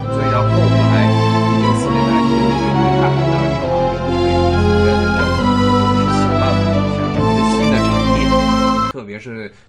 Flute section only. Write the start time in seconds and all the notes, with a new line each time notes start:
0.06 E6
0.50 C6
1.86 C#6
2.29 A#5
3.19 G#5
4.51 F6
5.40 E6
6.74 D6
7.18 C6
8.51 E6